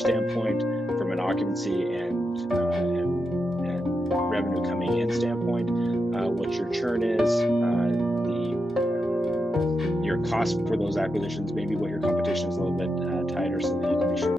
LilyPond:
\new Staff \with { instrumentName = "Felt piano" } { \time 3/4 \key bes \major \tempo 4 = 75 << { c''4 bes'4 r4 | d''2 <c'' f'' a'' c'''>4 | bes'2~ bes'8 r8 | d''2 c''4 |
bes'2 r4 | d''2 c''16 d''16 c''16 a'16 | } \\ { bes,8 d'8 c'8 d'8 f'8 bes8 | \tuplet 3/2 { f,8 f8 c8 f8 c'8 d'8 c'8 d'8 c'8 } | \tuplet 3/2 { bes,8 bes8 f8 bes8 f'8 g'8 f'8 g'8 f'8 } | \tuplet 3/2 { bes,8 bes8 f8 bes8 f'8 g'8 f'8 g'8 f'8 } |
\tuplet 3/2 { ees,8 f8 bes,8 f8 ees'8 f'8 ees'8 f'8 ees'8 } | \tuplet 3/2 { f,8 f8 c8 f8 c'8 d'8 c'8 d'8 c'8 } | } >> }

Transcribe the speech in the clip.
standpoint from an occupancy and uh, and and revenue coming in standpoint uh, what your churn is uh, the um, your cost for those acquisitions maybe what your competition is a little bit uh, tighter so that you can be sure